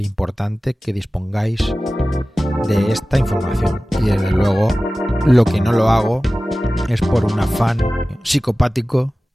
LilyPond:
<<
  \new Staff \with { instrumentName = "Tonewheel organ" } { \time 6/8 \key f \mixolydian \tempo 4. = 77 << { r2. | r2. | r2 ges''8 des''8 | r2. |
r2. | r2. | } \\ { r2. | <f bes ees' g'>4 r8 <f c' d' a'>4 r8 | <g bes f' a'>4 r8 <ges c' fes' bes'>4 r8 | <g ees' f' bes'>4 r8 <g ees' f' g'>4 r8 |
<g ees' f' bes'>4 r8 <g ees' f' g'>4 r8 | <a c' f' c''>8 r2 r8 | } >> }
  \new Staff \with { instrumentName = "Fretless electric bass" } { \clef bass \time 6/8 \key f \mixolydian r2. | f,,16 r8 c,8 r16 d,8 r16 g,16 r8 | g,,16 r8 bes,,8 r16 ges,,8 r16 c,16 r8 | f,,16 r8 bes,,8 r16 f,8 r16 a,,16 r8 |
f,,16 r8 bes,,8 r16 f,8 r16 a,,16 r8 | f,,8 r2 r8 | }
  \new DrumStaff \with { instrumentName = "Drums" } \drummode { \time 6/8 hh4. hh4. | <hh bd>8 hh8 hh8 <hh sn>8 hh8 hh8 | <hh bd>8 hh8 <hh bd>8 <hh sn>8 hh8 hh8 | <hh bd>8 hh8 hh8 <hh sn>8 hh8 hh8 |
<bd sn>8 sn8 sn8 sn16 sn16 sn16 sn16 sn16 sn16 | bd4. r4. | }
>>